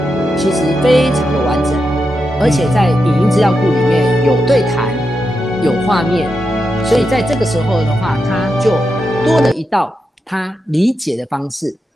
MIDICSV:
0, 0, Header, 1, 13, 480
1, 0, Start_track
1, 0, Key_signature, 3, "minor"
1, 0, Tempo, 913242
1, 1378, Time_signature, 3, 2, 24, 8
1, 1378, Tempo, 949367
1, 1858, Tempo, 896861
1, 4258, Tempo, 921659
1, 5019, End_track
2, 0, Start_track
2, 0, Title_t, "Clarinet"
2, 0, Program_c, 0, 71
2, 0, Note_on_c, 0, 78, 74
2, 2659, Note_off_c, 0, 78, 0
2, 2828, Note_on_c, 0, 78, 61
2, 4240, Note_off_c, 0, 78, 0
2, 4254, Note_on_c, 0, 79, 64
2, 5019, Note_off_c, 0, 79, 0
2, 5019, End_track
3, 0, Start_track
3, 0, Title_t, "Violin section"
3, 0, Program_c, 1, 48
3, 0, Note_on_c, 1, 80, 66
3, 894, Note_off_c, 1, 80, 0
3, 897, Note_on_c, 1, 78, 67
3, 1136, Note_off_c, 1, 78, 0
3, 1137, Note_on_c, 1, 76, 73
3, 1379, Note_off_c, 1, 76, 0
3, 1384, Note_on_c, 1, 74, 64
3, 1616, Note_off_c, 1, 74, 0
3, 1626, Note_on_c, 1, 78, 66
3, 2343, Note_off_c, 1, 78, 0
3, 2349, Note_on_c, 1, 78, 63
3, 3288, Note_off_c, 1, 78, 0
3, 3313, Note_on_c, 1, 80, 63
3, 3549, Note_off_c, 1, 80, 0
3, 3550, Note_on_c, 1, 78, 66
3, 3786, Note_off_c, 1, 78, 0
3, 3790, Note_on_c, 1, 76, 68
3, 4021, Note_on_c, 1, 78, 77
3, 4024, Note_off_c, 1, 76, 0
3, 4258, Note_off_c, 1, 78, 0
3, 4261, Note_on_c, 1, 79, 75
3, 5019, Note_off_c, 1, 79, 0
3, 5019, End_track
4, 0, Start_track
4, 0, Title_t, "Flute"
4, 0, Program_c, 2, 73
4, 0, Note_on_c, 2, 76, 86
4, 421, Note_on_c, 2, 74, 80
4, 429, Note_off_c, 2, 76, 0
4, 1138, Note_off_c, 2, 74, 0
4, 1382, Note_on_c, 2, 74, 75
4, 1864, Note_on_c, 2, 81, 88
4, 1872, Note_off_c, 2, 74, 0
4, 2352, Note_on_c, 2, 80, 68
4, 2360, Note_off_c, 2, 81, 0
4, 2825, Note_on_c, 2, 78, 73
4, 2833, Note_off_c, 2, 80, 0
4, 3302, Note_on_c, 2, 76, 74
4, 3310, Note_off_c, 2, 78, 0
4, 4020, Note_off_c, 2, 76, 0
4, 4256, Note_on_c, 2, 74, 76
4, 4746, Note_on_c, 2, 81, 99
4, 4754, Note_off_c, 2, 74, 0
4, 5019, Note_off_c, 2, 81, 0
4, 5019, End_track
5, 0, Start_track
5, 0, Title_t, "Oboe"
5, 0, Program_c, 3, 68
5, 0, Note_on_c, 3, 76, 77
5, 415, Note_on_c, 3, 74, 74
5, 423, Note_off_c, 3, 76, 0
5, 1135, Note_off_c, 3, 74, 0
5, 1382, Note_on_c, 3, 74, 77
5, 1855, Note_on_c, 3, 81, 91
5, 1863, Note_off_c, 3, 74, 0
5, 2341, Note_off_c, 3, 81, 0
5, 2348, Note_on_c, 3, 80, 64
5, 2817, Note_off_c, 3, 80, 0
5, 2827, Note_on_c, 3, 78, 82
5, 3301, Note_on_c, 3, 76, 82
5, 3309, Note_off_c, 3, 78, 0
5, 4020, Note_off_c, 3, 76, 0
5, 4264, Note_on_c, 3, 74, 84
5, 4746, Note_on_c, 3, 81, 96
5, 4754, Note_off_c, 3, 74, 0
5, 5019, Note_off_c, 3, 81, 0
5, 5019, End_track
6, 0, Start_track
6, 0, Title_t, "Violin section"
6, 0, Program_c, 4, 48
6, 0, Note_on_c, 4, 76, 80
6, 412, Note_off_c, 4, 76, 0
6, 421, Note_on_c, 4, 74, 80
6, 1124, Note_off_c, 4, 74, 0
6, 1381, Note_on_c, 4, 74, 72
6, 1839, Note_off_c, 4, 74, 0
6, 1854, Note_on_c, 4, 81, 97
6, 2340, Note_off_c, 4, 81, 0
6, 2349, Note_on_c, 4, 80, 79
6, 2827, Note_off_c, 4, 80, 0
6, 2831, Note_on_c, 4, 78, 84
6, 3297, Note_off_c, 4, 78, 0
6, 3311, Note_on_c, 4, 76, 81
6, 4025, Note_off_c, 4, 76, 0
6, 4261, Note_on_c, 4, 74, 78
6, 4724, Note_off_c, 4, 74, 0
6, 4746, Note_on_c, 4, 81, 92
6, 5019, Note_off_c, 4, 81, 0
6, 5019, End_track
7, 0, Start_track
7, 0, Title_t, "Harp"
7, 0, Program_c, 5, 46
7, 0, Note_on_c, 5, 50, 58
7, 0, Note_on_c, 5, 54, 51
7, 0, Note_on_c, 5, 66, 50
7, 0, Note_on_c, 5, 69, 48
7, 0, Note_on_c, 5, 74, 47
7, 471, Note_off_c, 5, 69, 0
7, 1286, Note_on_c, 5, 47, 61
7, 1303, Note_off_c, 5, 54, 0
7, 1310, Note_on_c, 5, 54, 53
7, 1326, Note_off_c, 5, 66, 0
7, 1332, Note_on_c, 5, 66, 52
7, 1350, Note_off_c, 5, 74, 0
7, 1354, Note_off_c, 5, 50, 0
7, 1356, Note_on_c, 5, 74, 42
7, 2734, Note_on_c, 5, 45, 53
7, 2753, Note_off_c, 5, 54, 0
7, 2759, Note_on_c, 5, 54, 50
7, 2776, Note_off_c, 5, 66, 0
7, 2783, Note_on_c, 5, 66, 47
7, 2796, Note_off_c, 5, 47, 0
7, 2807, Note_on_c, 5, 73, 48
7, 2832, Note_off_c, 5, 74, 0
7, 4165, Note_on_c, 5, 47, 56
7, 4188, Note_on_c, 5, 59, 47
7, 4211, Note_on_c, 5, 67, 49
7, 4233, Note_off_c, 5, 45, 0
7, 4235, Note_on_c, 5, 71, 45
7, 4246, Note_off_c, 5, 54, 0
7, 4257, Note_off_c, 5, 66, 0
7, 4269, Note_off_c, 5, 73, 0
7, 5019, Note_off_c, 5, 47, 0
7, 5019, Note_off_c, 5, 59, 0
7, 5019, Note_off_c, 5, 67, 0
7, 5019, Note_off_c, 5, 71, 0
7, 5019, End_track
8, 0, Start_track
8, 0, Title_t, "French horn section"
8, 0, Program_c, 6, 60
8, 0, Note_on_c, 6, 64, 98
8, 406, Note_on_c, 6, 62, 96
8, 411, Note_off_c, 6, 64, 0
8, 1131, Note_off_c, 6, 62, 0
8, 1376, Note_on_c, 6, 62, 89
8, 1836, Note_off_c, 6, 62, 0
8, 1854, Note_on_c, 6, 69, 109
8, 2330, Note_off_c, 6, 69, 0
8, 2340, Note_on_c, 6, 68, 82
8, 2818, Note_on_c, 6, 66, 94
8, 2823, Note_off_c, 6, 68, 0
8, 3291, Note_off_c, 6, 66, 0
8, 3304, Note_on_c, 6, 64, 84
8, 4021, Note_off_c, 6, 64, 0
8, 4251, Note_on_c, 6, 62, 99
8, 4719, Note_off_c, 6, 62, 0
8, 4738, Note_on_c, 6, 69, 110
8, 5019, Note_off_c, 6, 69, 0
8, 5019, End_track
9, 0, Start_track
9, 0, Title_t, "Viola section"
9, 0, Program_c, 7, 48
9, 0, Note_on_c, 7, 59, 59
9, 0, Note_on_c, 7, 68, 67
9, 175, Note_off_c, 7, 68, 0
9, 187, Note_on_c, 7, 66, 76
9, 408, Note_off_c, 7, 59, 0
9, 420, Note_on_c, 7, 57, 63
9, 652, Note_off_c, 7, 57, 0
9, 655, Note_on_c, 7, 56, 61
9, 892, Note_on_c, 7, 54, 58
9, 894, Note_off_c, 7, 56, 0
9, 895, Note_on_c, 7, 69, 57
9, 899, Note_off_c, 7, 66, 0
9, 1378, Note_off_c, 7, 69, 0
9, 1379, Note_on_c, 7, 71, 61
9, 1848, Note_off_c, 7, 71, 0
9, 1856, Note_on_c, 7, 66, 66
9, 2101, Note_off_c, 7, 66, 0
9, 2101, Note_on_c, 7, 68, 61
9, 2338, Note_on_c, 7, 69, 56
9, 2342, Note_off_c, 7, 68, 0
9, 2581, Note_off_c, 7, 69, 0
9, 2582, Note_on_c, 7, 71, 61
9, 2818, Note_off_c, 7, 71, 0
9, 2818, Note_on_c, 7, 57, 63
9, 2819, Note_on_c, 7, 73, 62
9, 2823, Note_off_c, 7, 54, 0
9, 3056, Note_off_c, 7, 57, 0
9, 3059, Note_on_c, 7, 59, 76
9, 3301, Note_off_c, 7, 59, 0
9, 3302, Note_on_c, 7, 61, 64
9, 3773, Note_off_c, 7, 61, 0
9, 3782, Note_off_c, 7, 73, 0
9, 3782, Note_on_c, 7, 69, 60
9, 3786, Note_on_c, 7, 61, 57
9, 4250, Note_off_c, 7, 61, 0
9, 4258, Note_off_c, 7, 69, 0
9, 4260, Note_on_c, 7, 67, 63
9, 4261, Note_on_c, 7, 59, 59
9, 4494, Note_off_c, 7, 59, 0
9, 4500, Note_on_c, 7, 59, 80
9, 4739, Note_off_c, 7, 59, 0
9, 4746, Note_on_c, 7, 61, 71
9, 4977, Note_off_c, 7, 61, 0
9, 4985, Note_on_c, 7, 62, 67
9, 5019, Note_off_c, 7, 62, 0
9, 5019, Note_off_c, 7, 67, 0
9, 5019, End_track
10, 0, Start_track
10, 0, Title_t, "Trombone section"
10, 0, Program_c, 8, 61
10, 0, Note_on_c, 8, 54, 66
10, 0, Note_on_c, 8, 62, 68
10, 1357, Note_off_c, 8, 54, 0
10, 1382, Note_on_c, 8, 54, 64
10, 2739, Note_off_c, 8, 62, 0
10, 2830, Note_on_c, 8, 61, 64
10, 4239, Note_off_c, 8, 54, 0
10, 4240, Note_off_c, 8, 61, 0
10, 4262, Note_on_c, 8, 55, 67
10, 4265, Note_on_c, 8, 59, 61
10, 5019, Note_off_c, 8, 55, 0
10, 5019, Note_off_c, 8, 59, 0
10, 5019, End_track
11, 0, Start_track
11, 0, Title_t, "Bassoon"
11, 0, Program_c, 10, 70
11, 0, Note_on_c, 10, 54, 72
11, 1358, Note_off_c, 10, 54, 0
11, 1384, Note_on_c, 10, 54, 65
11, 2660, Note_off_c, 10, 54, 0
11, 2825, Note_on_c, 10, 57, 63
11, 4238, Note_off_c, 10, 57, 0
11, 4262, Note_on_c, 10, 55, 65
11, 5019, Note_off_c, 10, 55, 0
11, 5019, End_track
12, 0, Start_track
12, 0, Title_t, "Cello section"
12, 0, Program_c, 11, 48
12, 0, Note_on_c, 11, 50, 73
12, 1356, Note_off_c, 11, 50, 0
12, 1378, Note_on_c, 11, 47, 61
12, 2802, Note_off_c, 11, 47, 0
12, 2819, Note_on_c, 11, 45, 61
12, 4235, Note_off_c, 11, 45, 0
12, 4259, Note_on_c, 11, 47, 70
12, 5019, Note_off_c, 11, 47, 0
12, 5019, End_track
13, 0, Start_track
13, 0, Title_t, "Double bass section"
13, 0, Program_c, 12, 48
13, 0, Note_on_c, 12, 38, 66
13, 1358, Note_off_c, 12, 38, 0
13, 1377, Note_on_c, 12, 35, 64
13, 2802, Note_off_c, 12, 35, 0
13, 2825, Note_on_c, 12, 33, 64
13, 4238, Note_off_c, 12, 33, 0
13, 4260, Note_on_c, 12, 35, 66
13, 5019, Note_off_c, 12, 35, 0
13, 5019, End_track
0, 0, End_of_file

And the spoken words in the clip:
其实非常的完整，而且在影音资料库里面有对谈，有画面，所以在这个时候的话，他就多了一道他理解的方式，